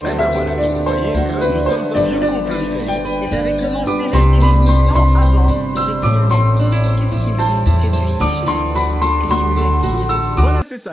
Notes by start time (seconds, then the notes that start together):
Already playing: D2 D3 A3 D4 F#4 A4 C5 D5
0.06 F#4, tambourine
0.19 E5
0.32 G4, tambourine
0.47 A4
0.58 D4 D5, tambourine
0.75 tambourine
0.86 A4 C5, tambourine
1.14 D2 F#4, tambourine
1.29 tambourine
1.41 D4 B4, tambourine
1.56 tambourine
1.66 A4 C5
1.70 tambourine
1.93 G1 G2 B3 D4 G4 D5
1.97 D5, tambourine
2.22 D4 D5, tambourine
2.51 B4, tambourine
2.78 B3, tambourine
2.88 G5, tambourine
3.05 B4, tambourine
3.31 G1 D4, tambourine
3.46 tambourine
3.58 B3, tambourine
3.86 B3 D4 G4 B4 D5 D6, tambourine
4.13 C2 C3 C6, tambourine
4.40 D4 B5, tambourine
4.66 C5 C6, tambourine
4.94 C2 D4 C6, tambourine
5.08 tambourine
5.22 C5, tambourine
5.48 G1 D4, tambourine
5.76 C5 E6, tambourine
6.02 A1 A2 D6, tambourine
6.30 A2 C6, tambourine
6.57 D4, tambourine
6.71 E4, tambourine
6.84 C5, tambourine
7.11 A1 E4, tambourine
7.38 C5 A5, tambourine
7.66 E2 E4, tambourine
7.81 tambourine
7.93 C5, tambourine
8.07 tambourine
8.20 D2 D3 D6, tambourine
8.46 D3 C6, tambourine
8.75 F#4 B5, tambourine
9.02 A4 C6, tambourine
9.28 D2 F#4 C6, tambourine
9.56 A4, tambourine
9.82 A1 F#4, tambourine
9.98 tambourine
10.09 A4 E6, tambourine
10.23 tambourine
10.37 D2 F#4 D6, tambourine